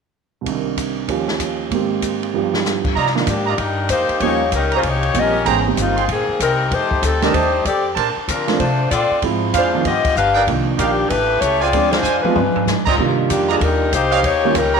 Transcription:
0.41 grand piano C2 C3
0.46 grand piano D#3 D4, kick, ride
0.52 grand piano A#4
0.77 kick, hi-hat pedal, ride
1.08 grand piano D#2 D#3 F3 C#4 G4, kick, ride
1.28 snare
1.40 kick, hi-hat pedal, ride
1.69 grand piano G#2 D#3 A#3 C4, kick, ride
1.75 grand piano G4
2.02 kick, hi-hat pedal, ride
2.23 ride
2.34 grand piano G2 F3 B3 D4 G4
2.54 snare
2.65 snare, hi-hat pedal
2.85 kick, crash
2.95 upright bass C3, trumpet section F4 D5 D#5 A#5, kick
3.06 snare
3.15 grand piano D#3 F3 A#3 D4, snare
3.27 upright bass G#2, saxophone section D#3 A#3 D4 G4, kick, hi-hat pedal, ride
3.47 trumpet section F4 D5 D#5 A#5
3.58 upright bass G2, saxophone section G3 D4 D#4 A#4, kick, ride
3.89 upright bass F2, saxophone section A#3 D#4 G4 C5, kick, hi-hat pedal, ride
4.09 muted upright bass stroke, ride
4.20 upright bass D#2, grand piano F3 G3 A#3 C#4, saxophone section A#3 D#4 G4 C#5, kick, ride
4.52 upright bass C#2, saxophone section G3 D#4 A#4, kick, hi-hat pedal, ride
4.56 saxophone section C#4
4.72 trumpet section G4 C#5 D#5 A#5, ride
4.76 saxophone section G#3 C#4 F4 C5
4.83 upright bass C2, kick, ride
4.87 saxophone section A#3 D#4 G4 C#5
5.03 ride
5.14 upright bass A#1, grand piano F3 G3 A#3 C4, kick, hi-hat pedal, ride
5.19 saxophone section C#4 G4 A#4 D#5
5.45 upright bass G#1, grand piano E3 G#3 B3 C#4, trumpet section G#4 C5 G5 A#5, kick, ride
5.67 grand piano D#3 G3 A#3 C4
5.77 upright bass G1, kick, hi-hat pedal, ride
5.81 saxophone section A#3 C4 D#4 F4
5.97 trumpet section G#4 C5 G5 C6, ride
6.08 upright bass A#1, kick, ride
6.13 saxophone section D#3 A#3 C4 G#4
6.28 muted upright bass stroke
6.40 upright bass C2, saxophone section G3 C4 D#4 A#4, kick, hi-hat pedal, ride
6.71 upright bass F2, saxophone section A3 D#4 G4 C5, kick, ride
6.91 kick
7.02 upright bass D2, saxophone section G3 C4 D#4 A4, kick, hi-hat pedal, ride
7.22 grand piano D#3 G3 A3 D4, saxophone section G3 C4 D#4 A#4, trumpet section G4 D5 D#5 A5, snare, ride
7.33 upright bass D#2, saxophone section A3 D#4 G4 C5, kick, ride
7.65 upright bass F2, saxophone section C4 G4 A4 D5, kick, hi-hat pedal, ride
7.95 upright bass A#2, trumpet section D4 A#4 C5 A5, kick, ride
8.16 muted upright bass stroke
8.28 upright bass D3, saxophone section F3 C4 D4 A#4, kick, hi-hat pedal, ride
8.47 grand piano F3 A3 C4 D4, snare, ride
8.59 upright bass C3, saxophone section A3 D4 F4 C5, kick, ride
8.90 upright bass A#2, saxophone section C4 F4 A4 D5, kick, hi-hat pedal, ride
9.11 muted upright bass stroke
9.22 upright bass G#2, grand piano F3 G#3 C4 E4, kick, ride
9.53 upright bass F2, trumpet section D4 G#4 C5 F5, saxophone section D4, kick, hi-hat pedal, ride
9.58 saxophone section G#3 F4 C5
9.74 grand piano D#3 F3 B3 D4
9.85 upright bass G2, saxophone section B3 F4 G4 D#5, kick, ride
10.04 muted upright bass stroke, kick, ride
10.16 upright bass G1, saxophone section D4 G4 B4 F5, kick, hi-hat pedal
10.35 trumpet section D#4 A#4 D5 G5
10.47 upright bass C2, grand piano D#3 F3 A#3 D4, kick, ride
10.78 upright bass A#1, saxophone section D#3 A#3 D4 G4, trumpet section D#4 A#4 D5 F5, kick, hi-hat pedal, ride
11.10 upright bass A1, saxophone section A3 E4 G4 B4, kick, ride
11.41 upright bass C#2, saxophone section A3 E4 G4 C#5, kick, hi-hat pedal, ride
11.60 saxophone section C4 F4 G#4 D5, trumpet section F4 C5 D5 G#5
11.73 upright bass D2, grand piano F3 G#3 C4 D4, kick, ride
11.92 saxophone section G#3 D4 F4 C5, snare, ride
12.03 upright bass F2, trumpet section F4 C5 D5 G#5, hi-hat pedal
12.23 grand piano F3 G#3 B3 F4, saxophone section G#3 D4 F4 B4, muted upright bass stroke, high tom
12.35 upright bass G2, high tom
12.55 muted upright bass stroke, floor tom
12.66 upright bass G#2, snare, hi-hat pedal
12.86 trumpet section C4 F4 D5 D#5 A#5, kick, crash
12.98 upright bass C3, grand piano D#3 G3 A#3 D4 F4, kick
13.29 upright bass F2, saxophone section D#3 A#3 D4 G4, kick, hi-hat pedal, ride
13.49 saxophone section F3 A#3 D4 G#4, trumpet section F4 D5 D#5 A#5, ride
13.61 upright bass D#2, saxophone section G3 D4 D#4 A#4, kick, ride
13.92 upright bass C2, saxophone section A#3 D#4 G4 C5, kick, hi-hat pedal, ride
14.12 trumpet section G4 C#5 D#5 F5, ride
14.23 upright bass D#2, saxophone section A#3 D#4 G4 C#5, kick, ride
14.44 grand piano D#3 G3 A#3 C#4 F4
14.55 upright bass C#2, saxophone section G3 D#4 A#4, kick, hi-hat pedal, ride
14.59 saxophone section C#4
14.74 trumpet section G4 C#5 D#5 A#5

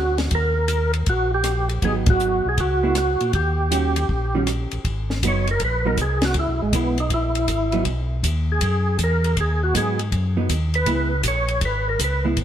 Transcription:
Already playing: tonewheel organ D2 F#4
0.18 snare, ride
0.31 tonewheel organ D#2, kick, ride
0.35 tonewheel organ A#4
0.68 hi-hat pedal, ride
0.94 ride
1.06 tonewheel organ A#1 F#4, kick, ride
1.34 tonewheel organ G4
1.44 cross-stick, hi-hat pedal, ride
1.69 ride
1.82 tonewheel organ G#1 G#4, hollow-body jazz guitar F#3 B3 D#4, kick, ride
2.06 tonewheel organ F#4, kick, ride
2.20 hi-hat pedal
2.45 tonewheel organ B1 G#4
2.58 tonewheel organ C#2 F#4, kick, ride
2.83 hollow-body jazz guitar G#3 B3 E4
2.95 tonewheel organ F#4, cross-stick, hi-hat pedal, ride
3.20 tonewheel organ A#2, ride
3.33 tonewheel organ D#2 G4, kick, ride
3.71 hollow-body jazz guitar D#3 G3 C#4 F#4, hi-hat pedal, ride
3.96 ride
4.09 tonewheel organ A#1, kick
4.35 hollow-body jazz guitar D#3 G3 C#4 F#4
4.47 cross-stick, hi-hat pedal, ride
4.71 tonewheel organ A#1, ride
4.85 tonewheel organ G#1, kick, ride
5.10 snare
5.23 tonewheel organ F#1, hollow-body jazz guitar F#3 B3 D#4, kick, hi-hat pedal, ride
5.28 tonewheel organ C#5
5.47 tonewheel organ A#4, ride
5.60 tonewheel organ A#1, kick, ride
5.65 tonewheel organ B4
5.85 hollow-body jazz guitar F#3 B3 D#4, tonewheel organ A#4
5.97 tonewheel organ C2, kick, hi-hat pedal, ride
6.01 tonewheel organ G#4
6.22 tonewheel organ F#4, snare, ride
6.34 tonewheel organ C#2, kick, ride
6.39 tonewheel organ E4
6.48 tonewheel organ B1
6.62 tonewheel organ G#1 G#3
6.73 tonewheel organ B1 B3, hollow-body jazz guitar G#3 B3 E4, kick, hi-hat pedal, ride
6.98 tonewheel organ D#4, ride
7.10 tonewheel organ A#1 E4, kick, ride
7.35 ride
7.48 tonewheel organ G#1, kick, hi-hat pedal, ride
7.72 hollow-body jazz guitar F#3 B3 D#4, ride
7.85 tonewheel organ B1, kick, ride
8.23 tonewheel organ D#2, kick, hi-hat pedal, ride
8.52 tonewheel organ G#4
8.61 tonewheel organ F#2, kick, ride
8.99 tonewheel organ E2, kick, hi-hat pedal, ride
9.04 tonewheel organ A#4
9.24 ride
9.37 tonewheel organ D#2 G#4, kick, ride
9.63 tonewheel organ F#4
9.74 tonewheel organ G#2 G#4, hollow-body jazz guitar F#3 B3 D#4, kick, hi-hat pedal, ride
9.99 ride
10.12 tonewheel organ F#2, kick, ride
10.37 hollow-body jazz guitar F#3 B3 D#4
10.49 tonewheel organ D#2, kick, hi-hat pedal, ride
10.74 tonewheel organ B4, ride
10.86 tonewheel organ C#2, hollow-body jazz guitar G#3 B3 E4, kick, ride
11.23 tonewheel organ A#1, kick, hi-hat pedal, ride
11.28 tonewheel organ C#5
11.48 ride
11.61 tonewheel organ G#1, kick, ride
11.65 tonewheel organ B4
11.89 tonewheel organ A#4
11.99 tonewheel organ C#2, kick, hi-hat pedal, ride
12.04 tonewheel organ B4
12.25 hollow-body jazz guitar G#3 B3 E4
12.37 tonewheel organ G#1, kick, ride

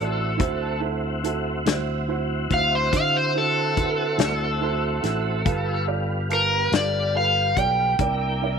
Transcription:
Already playing: fingered electric bass A1, tonewheel organ C4 E4 F#4, grand piano E4 F#4 D5, electric slide guitar A4
0.37 fingered electric bass D2, tonewheel organ C4 E4 F#4, grand piano E4 F#4 C5, kick, closed hi-hat
0.80 grand piano E4 F#4 A4
1.24 grand piano E4 F#4 A4, closed hi-hat
1.66 fingered electric bass D2, grand piano E4 F#4 C5, snare, closed hi-hat
2.08 grand piano E4 F#4 C5
2.50 fingered electric bass D2, grand piano E4 F#4 C5, electric slide guitar F5, kick, closed hi-hat
2.75 electric slide guitar C5
2.93 fingered electric bass D3, grand piano E4 F#4 C5, electric slide guitar F5, kick, closed hi-hat
3.17 electric slide guitar C5
3.34 grand piano E4 F#4 C5, electric slide guitar A4
3.76 grand piano E4 F#4 B4, kick, closed hi-hat
4.18 fingered electric bass D2, grand piano E4 F#4 D5, snare, closed hi-hat
4.61 grand piano E4 F#4 C5 A5
5.03 fingered electric bass A1, grand piano E4 F#4 A4 E5, snare, closed hi-hat
5.45 fingered electric bass G1, tonewheel organ G3 B3 F4, grand piano F4 A4 B4, kick, closed hi-hat
5.87 grand piano F4 A4 D5
6.29 grand piano B3 F4 A5, electric slide guitar A#4, closed hi-hat
6.72 fingered electric bass G1, grand piano F4 A4 B4, snare, closed hi-hat
6.76 electric slide guitar D5
7.14 grand piano F4 A4 B4, electric slide guitar F5
7.57 fingered electric bass B1, grand piano F4 A4 D5, electric slide guitar G5, kick, closed hi-hat
7.99 fingered electric bass C2, tonewheel organ A#3 D4 E4, grand piano E4 A#4 D5, kick, closed hi-hat
8.42 grand piano E4 A#4 D5

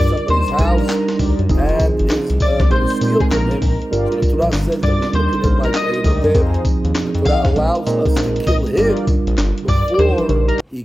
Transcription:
Already playing: tine electric piano G3 D4 F4 A#4
0.00 analog synth bass G2, clean electric guitar D5
0.17 closed hi-hat
0.28 analog synth bass D#2, tine electric piano G3 D4 D#4 A#4, clean electric guitar C5, closed hi-hat
0.48 analog synth bass A#1, closed hi-hat
0.58 analog synth bass A#1, tine electric piano G3 D4 D#4 A#4, clean electric guitar A#4, kick, closed hi-hat, tambourine
0.77 analog polysynth D#4 G4 A#4 D5, closed hi-hat
0.89 snare, clap, closed hi-hat, tambourine
1.08 snare, closed hi-hat
1.19 analog synth bass D2, analog polysynth D#4 G4 A#4 D5, kick, open hi-hat, tambourine
1.39 analog synth bass F#2, closed hi-hat
1.49 analog synth bass F1, tine electric piano F3 C4 D#4 G#4, analog polysynth D#4 F4 G#4 C5, kick, closed hi-hat, tambourine
1.69 closed hi-hat
1.79 kick, closed hi-hat, tambourine
1.99 analog synth bass G#1, closed hi-hat
2.10 analog synth bass C2, snare, clap, closed hi-hat, tambourine
2.30 analog synth bass C2, closed hi-hat
2.40 clean electric guitar D5, kick, open hi-hat, tambourine
2.60 analog synth bass C2, kick, snare, closed hi-hat
2.70 analog synth bass A#1, tine electric piano G#3 C4 D#4 A#4, clean electric guitar C5, closed hi-hat
2.90 closed hi-hat
3.01 analog synth bass A#2, tine electric piano G#3 C4 D#4 A#4, closed hi-hat, tambourine
3.20 analog polysynth D#4 G#4 A#4 C5, clean electric guitar G#4, kick, closed hi-hat
3.31 analog synth bass A#1, clean electric guitar A#4, snare, clap, closed hi-hat, tambourine
3.51 closed hi-hat
3.62 analog synth bass A#1, kick, open hi-hat, tambourine
3.82 closed hi-hat
3.91 analog synth bass G1, tine electric piano G3 D4 F4 A#4, analog polysynth F4 G4 A#4 D5, closed hi-hat, tambourine
4.12 closed hi-hat
4.22 kick, closed hi-hat, tambourine
4.42 analog synth bass A#1, closed hi-hat
4.52 analog synth bass G1, snare, clap, closed hi-hat, tambourine
4.72 closed hi-hat
4.83 analog synth bass G2, clean electric guitar D5, kick, open hi-hat, tambourine
5.02 snare, closed hi-hat
5.13 analog synth bass D#2, tine electric piano G3 D4 D#4 A#4, clean electric guitar C5, closed hi-hat
5.33 analog synth bass A#1, closed hi-hat
5.43 analog synth bass A#1, tine electric piano G3 A#3 D#4 A#4, kick, closed hi-hat, tambourine
5.62 analog polysynth D#4 G4 A#4 D5, clean electric guitar A#4, closed hi-hat
5.74 clean electric guitar D#5, snare, clap, closed hi-hat, tambourine
5.94 closed hi-hat
6.03 analog synth bass D2, analog polysynth D#4 G4 A#4 D5, kick, open hi-hat, tambourine
6.24 analog synth bass F#2, closed hi-hat
6.34 analog synth bass F2, tine electric piano F3 C4 D#4 G#4, analog polysynth D#4 F4 G#4 C5, kick, closed hi-hat, tambourine
6.54 closed hi-hat
6.65 kick, closed hi-hat, tambourine
6.84 analog synth bass D#2, closed hi-hat
6.95 analog synth bass F2, snare, clap, closed hi-hat, tambourine
7.15 analog synth bass F2, closed hi-hat
7.25 clean electric guitar F5, kick, open hi-hat, tambourine
7.45 analog synth bass F2, kick, snare, closed hi-hat
7.56 analog synth bass A#1, tine electric piano G#3 C4 D#4 A#4, closed hi-hat
7.75 closed hi-hat
7.86 analog synth bass A#2, tine electric piano G#3 C4 D#4 A#4, closed hi-hat, tambourine
8.05 analog polysynth D#4 G#4 A#4 C5, kick, closed hi-hat
8.17 analog synth bass A#1, snare, clap, closed hi-hat, tambourine
8.36 closed hi-hat
8.47 analog synth bass A#1, clean electric guitar D#5, kick, open hi-hat, tambourine
8.66 closed hi-hat
8.76 analog synth bass G1, tine electric piano G3 D4 F4 A4, analog polysynth F4 G4 A#4 D5, closed hi-hat, tambourine
8.85 tine electric piano A#4
8.97 closed hi-hat
9.07 kick, closed hi-hat, tambourine
9.27 analog synth bass A#1, closed hi-hat
9.37 analog synth bass G1, snare, clap, closed hi-hat, tambourine
9.58 closed hi-hat
9.68 analog synth bass G2, clean electric guitar D5, kick, open hi-hat, tambourine
9.88 closed hi-hat
9.94 clean electric guitar D5
9.98 analog synth bass D#2, tine electric piano G3 D4 D#4 A#4, clean electric guitar C5, closed hi-hat, high tom
10.18 analog synth bass A#1, closed hi-hat, high tom
10.29 analog synth bass A#1, tine electric piano G3 D4 D#4 A#4, closed hi-hat, mid tom
10.47 analog polysynth D#4 G4 A#4 D5, clean electric guitar A#4, closed hi-hat

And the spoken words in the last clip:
somebody's house and is uh, going to steal from him. So the Torah says that we look at him like a rodef, and the Torah allows us to kill him before he